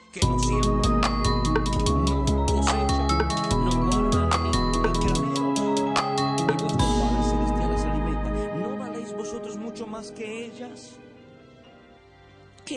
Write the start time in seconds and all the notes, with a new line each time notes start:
0.22 G#1 B2 G#3 D#4 G#4 D#5 B5, closed hi-hat
0.43 closed hi-hat
0.53 C#6
0.63 G#3, closed hi-hat
0.84 G#1 A#3 D#6, closed hi-hat
1.04 C#6 D#6, clap, closed hi-hat
1.25 G#1 B2 B5 C#6, closed hi-hat
1.45 D#3 C#6, closed hi-hat
1.56 cross-stick
1.66 G#3 B5, closed hi-hat
1.73 G#1, closed hi-hat
1.80 closed hi-hat
1.86 C#2 C#3 C#4 G#4 E5 C#6, closed hi-hat
2.07 B5, closed hi-hat
2.17 B1
2.27 C#2 G#3, closed hi-hat
2.38 A#5
2.48 C#2 C#4, closed hi-hat
2.58 G#5
2.68 G5 D#6, clap, closed hi-hat
2.89 C#2 C#3 C#6, closed hi-hat
2.99 G#5
3.09 E3 E6, closed hi-hat
3.20 cross-stick
3.30 G#3 C#6, closed hi-hat, open hi-hat
3.37 closed hi-hat
3.44 closed hi-hat
3.50 E1 B2 E3 B3 B5, closed hi-hat
3.71 closed hi-hat
3.81 G1 C#6
3.92 G#3, closed hi-hat
3.97 E1
4.12 E2 B3 D#6, closed hi-hat
4.33 C#6 D#6, clap, closed hi-hat
4.53 E1 B2 B5 C#6, closed hi-hat
4.74 E3 C#6, closed hi-hat
4.84 cross-stick
4.94 G#3 B5, closed hi-hat
5.01 E1, closed hi-hat
5.08 closed hi-hat
5.15 C#3 C#4 G#4 E5 C#6, closed hi-hat
5.36 B5, closed hi-hat
5.56 G#3, closed hi-hat
5.67 A#5
5.77 C#4, closed hi-hat
5.87 G#5
5.97 G5 D#6, clap, closed hi-hat
6.18 C#3 C#6, closed hi-hat
6.28 G#5
6.38 E3, closed hi-hat
6.49 cross-stick
6.59 G#3, closed hi-hat, open hi-hat
6.69 closed hi-hat
6.74 B2
6.78 G#1 D#3 G#3 D#4 G#4 D#5 G#5 B5, crash
6.82 G#3 A#3